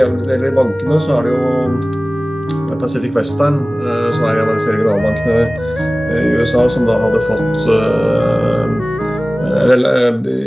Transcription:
<<
  \new Staff \with { instrumentName = "Clarinet" } { \time 4/4 \key gis \minor \tempo 4 = 74 ais'4. gis'8 g'4.~ g'16 r16 | gis'2 dis''8. b'16 cis''4 | b'4. ais'8 gis'8. fis'16 gis'16 ais'16 b'8 | }
  \new Staff \with { instrumentName = "Harp" } { \clef bass \time 4/4 \key gis \minor <g, dis'>4 <dis cis' dis'>4 g,4 <dis cis' dis'>4 | gis,4 <dis b dis'>4 dis,4 <dis b dis'>4 | b,,4 <dis gis dis'>4 b,,4 <dis gis dis'>4 | }
>>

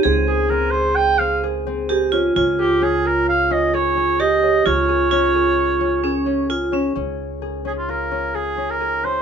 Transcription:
<<
  \new Staff \with { instrumentName = "Oboe" } { \time 5/4 \key des \lydian \tempo 4 = 130 r8 aes'8 bes'8 c''8 g''8 f''8 r2 | r8 g'8 aes'8 bes'8 f''8 ees''8 des''4 ees''4 | des''1 r4 | r4. aes'16 f'16 bes'4 aes'8. bes'8. c''8 | }
  \new Staff \with { instrumentName = "Vibraphone" } { \time 5/4 \key des \lydian aes'1 g'8 f'8 | f'1 g'4 | f'4 f'2 des'4 f'8 des'8 | r1 r4 | }
  \new Staff \with { instrumentName = "Harp" } { \time 5/4 \key des \lydian c'8 aes'8 c'8 aes'4 c'8 aes'8 c'8 aes'8 des'8 | des'8 aes'8 des'8 aes'4 des'8 aes'8 des'8 aes'8 des'8 | des'8 aes'8 des'8 aes'4 des'8 aes'8 des'8 aes'8 des'8 | des'4 aes'8 des'8 f'8 des'8 aes'8 des'8 aes'8 des'8 | }
  \new Staff \with { instrumentName = "Upright bass" } { \clef bass \time 5/4 \key des \lydian des,1~ des,4 | des,1~ des,4 | des,1~ des,4 | des,1~ des,4 | }
>>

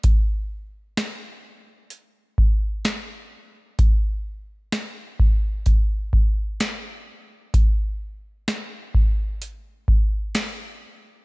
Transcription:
\new DrumStaff \with { instrumentName = "Drums" } \drummode { \time 4/4 \tempo 4 = 64 <hh bd>4 <hh sn>4 hh8 bd8 <hh sn>4 | <hh bd>4 <hh sn>8 bd8 <hh bd>8 bd8 <hh sn>4 | <hh bd>4 <hh sn>8 bd8 hh8 bd8 <hh sn>4 | }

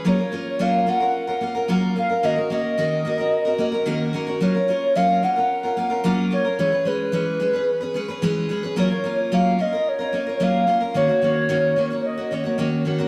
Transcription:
<<
  \new Staff \with { instrumentName = "Soft synth lead" } { \time 4/4 \key ges \major \tempo 4 = 110 des''4 f''8 ges''4. r8 f''8 | ees''8 ees''2. r8 | des''4 f''8 ges''4. r8 des''8 | cis''8 b'2. r8 |
des''4 f''8 ees''8 des''4 f''4 | des''8 des''4. ees''8 des''4 r8 | }
  \new Staff \with { instrumentName = "Steel-string acoustic guitar" } { \time 4/4 \key ges \major <ges bes des' f' bes'>16 <des' f' bes'>16 <bes des' f' bes'>8 <ges bes des' f' bes'>8 <bes des' f' bes'>16 <des' f' bes'>8 <des' f' bes'>16 <bes des' f' bes'>16 <des' f' bes'>16 <ges bes des' f' bes'>8 <bes des' f' bes'>16 <des' f' bes'>16 | <ees bes des' ges' bes'>16 <des' ges' bes'>16 <bes des' ges' bes'>8 <ees bes des' ges' bes'>8 <bes des' ges' bes'>16 <des' ges' bes'>8 <des' ges' bes'>16 <bes des' ges' bes'>16 <des' ges' bes'>16 <ees bes des' ges' bes'>8 <bes des' ges' bes'>16 <des' ges' bes'>16 | <ges bes des' f' bes'>16 <des' f' bes'>16 <bes des' f' bes'>8 <ges bes des' f' bes'>8 <bes des' f' bes'>16 <des' f' bes'>8 <des' f' bes'>16 <bes des' f' bes'>16 <des' f' bes'>16 <ges bes des' f' bes'>8 <bes des' f' bes'>16 <des' f' bes'>16 | <e gis cis' gis' b'>16 <cis' gis' b'>16 <gis cis' gis' b'>8 <e gis cis' gis' b'>8 <gis cis' gis' b'>16 <cis' gis' b'>8 <cis' gis' b'>16 <gis cis' gis' b'>16 <cis' gis' b'>16 <e gis cis' gis' b'>8 <gis cis' gis' b'>16 <cis' gis' b'>16 |
<ges bes des' f' bes'>16 <des' f' bes'>16 <bes des' f' bes'>8 <ges bes des' f' bes'>8 <bes des' f' bes'>16 <des' f' bes'>8 <des' f' bes'>16 <bes des' f' bes'>16 <des' f' bes'>16 <ges bes des' f' bes'>8 <bes des' f' bes'>16 <des' f' bes'>16 | <ees bes des' ges'>16 <bes des' ges'>16 <ees bes des' ges'>8 <ees bes des' ges'>8 <ees bes des' ges'>16 <bes des' ges'>8 <bes des' ges'>16 <ees bes des' ges'>16 <bes des' ges'>16 <ees bes des' ges'>8 <ees bes des' ges'>16 <bes des' ges'>16 | }
>>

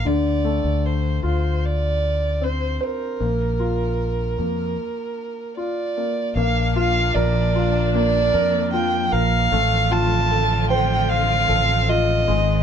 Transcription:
<<
  \new Staff \with { instrumentName = "Violin" } { \time 4/4 \key bes \major \tempo 4 = 76 d''4 c''8 c''8 d''4 c''8 bes'8~ | bes'2. d''4 | f''8 f''8 d''4 d''4 g''8 f''8~ | f''8 a''4 g''8 f''4 ees''4 | }
  \new Staff \with { instrumentName = "Grand piano" } { \time 4/4 \key bes \major d8 a4 f'4. c'8 c''8 | bes8 f'4 bes4. f'8 bes8 | bes8 f'8 bes'8 f'8 bes8 bes'8 f'8 bes'8 | a8 f'8 a'8 c''8 f''8 a'8 f'8 aes8 | }
  \new Staff \with { instrumentName = "String section" } { \time 4/4 \key bes \major r1 | r1 | <f bes d'>1 | <d a c' f'>2.~ <d a c' f'>8 <ees aes>8 | }
  \new Staff \with { instrumentName = "Fretless electric bass" } { \clef bass \time 4/4 \key bes \major d,8. d,8. d,2 r8 | bes,,4. f,8 r2 | bes,,4 bes,,4. f,4 bes,,8 | a,,2~ a,,8 a,,4 aes,,8 | }
>>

